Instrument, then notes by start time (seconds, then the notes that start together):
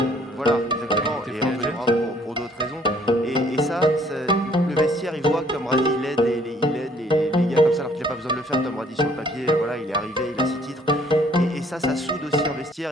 harpsichord
Already playing: C3
0.00 G#4
0.46 A#2 D#5
0.71 D5
0.91 G#2 D#5
0.97 D5
1.06 D#5
1.42 C3 F5
1.63 D#5
1.87 A#2 G5
2.36 F5
2.60 D#5
2.85 G#2 D5
3.08 A#2
3.35 C3 F5
3.58 D3
3.82 D#3 D#5
4.29 G3 D5
4.54 F3
4.77 D#3 C5
5.25 D3 A#4
5.50 G#4
5.72 C3 G4
5.78 G#4
5.86 G4
6.18 A#2
6.63 D3
7.11 D#3
7.34 F3
7.57 D#3 A#4
8.05 D#5
8.30 D5
8.53 C3 D#5
8.99 D3 G5
9.26 F5
9.48 D#3 D#5
9.95 D5
10.17 C5
10.39 C3 D#5
10.88 D3 D5
11.11 D#3
11.34 F3 C5
11.84 C3 F5
12.09 D#5
12.33 D3 F5
12.38 D#5
12.45 F5